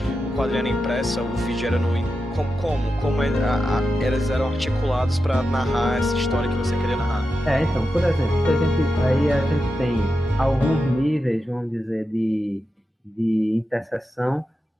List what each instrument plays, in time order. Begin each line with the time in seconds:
0.02 picked electric bass A#1, steel-string acoustic guitar A#2 G#3 A#3 F4 C#5, grand piano C3 C#3 G#3, string section G#4 C#5 F5 A#5
0.35 picked electric bass A#1, grand piano G#3 G#4, steel-string acoustic guitar C#5
0.39 steel-string acoustic guitar G#3 F4
0.51 grand piano A#3 A#4
0.68 picked electric bass A#1, steel-string acoustic guitar G#3 A#3, grand piano A#3 A#4
0.72 steel-string acoustic guitar F4 C#5
1.00 picked electric bass A#1, grand piano F3 F4, steel-string acoustic guitar C#5
1.05 steel-string acoustic guitar G#3 F4
1.36 picked electric bass A#1, steel-string acoustic guitar A#2 G#3 A#3 F4 C#5
1.68 picked electric bass F2, grand piano C#3 G#3 A#3, steel-string acoustic guitar F4 C#5
1.73 steel-string acoustic guitar G#3
2.02 picked electric bass A#1, steel-string acoustic guitar G#3 A#3 F4 C#5
2.35 picked electric bass F#1, steel-string acoustic guitar G#3 F4 C#5
2.68 picked electric bass G#1, steel-string acoustic guitar G#3 C4 D#4 C5, string section C5 D#5 C6
3.01 picked electric bass G#1, grand piano D#3 G#3 C4 G#4, steel-string acoustic guitar C4 D#4 C5
3.18 grand piano A#3 A#4
3.34 picked electric bass G#1, steel-string acoustic guitar G#3 C4 D#4 C5, grand piano C4 C5
3.67 picked electric bass G#1, grand piano G#3 G#4, steel-string acoustic guitar C4 D#4 C5
4.00 picked electric bass G#1, grand piano D#3 G#3 C4, steel-string acoustic guitar G#3 C4 D#4 C5
4.33 picked electric bass D#2, steel-string acoustic guitar C4 D#4 C5
4.66 picked electric bass G#1, steel-string acoustic guitar G#3 C4 D#4 C5
4.99 picked electric bass F1, steel-string acoustic guitar C4 D#4 C5
5.33 picked electric bass F#1, steel-string acoustic guitar F#3 A#3 C#4 F#4 A#4, grand piano F#3 A#3 C#4, string section A#4 C#5 F#5 C#6
5.65 picked electric bass F#1, grand piano G#3 G#4, steel-string acoustic guitar C#4 F#4 A#4
5.81 grand piano A#3 A#4
5.98 picked electric bass F#1, steel-string acoustic guitar A#3 C#4 F#4 A#4, grand piano A#3 A#4
6.31 picked electric bass F#1, grand piano F#3 F#4, steel-string acoustic guitar C#4 F#4 A#4
6.64 picked electric bass F#1, steel-string acoustic guitar F#3 A#3 C#4 F#4 A#4
6.97 picked electric bass C#2, steel-string acoustic guitar C#4 F#4 A#4
7.30 picked electric bass F#1, steel-string acoustic guitar A#3 C#4 F#4 A#4
7.64 picked electric bass F#1, steel-string acoustic guitar C#4 F#4 A#4
7.96 picked electric bass F1, steel-string acoustic guitar F2 F3 G#3 C#4 G#4 A#4, string section F5 G#5
8.29 picked electric bass F1, grand piano G#3 G#4, steel-string acoustic guitar C#4 G#4 A#4
8.33 steel-string acoustic guitar G#3
8.45 grand piano A#3 A#4
8.62 picked electric bass F1, steel-string acoustic guitar G#3 C#4 G#4 A#4
8.95 picked electric bass F1, grand piano F3 G#3 A#3 D#4 G#4, steel-string acoustic guitar C#4 G#4 A#4
8.99 steel-string acoustic guitar G#3
9.29 picked electric bass F1, steel-string acoustic guitar F2 F3 G#3 C#4 G#4 A#4
9.62 picked electric bass A#1, steel-string acoustic guitar G#3 C#4 G#4 A#4
9.95 picked electric bass F1, steel-string acoustic guitar G#3 C#4 G#4 A#4
10.28 picked electric bass G#1, steel-string acoustic guitar G#3 C#4 G#4 A#4
10.60 grand piano A#1 A#3 G#4 C#5, picked electric bass A#1, steel-string acoustic guitar A#2 G#3 C#4 F4 A#4, string section A#3 F4 G#4 A#4 C#5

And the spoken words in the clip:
o quadrinho era impresso, o vídeo era no. Como? Como, como a, a, eles eram articulados para narrar essa história que você queria narrar? É, então, por exemplo, se a gente. Aí a gente tem alguns níveis, vamos dizer, de, de interseção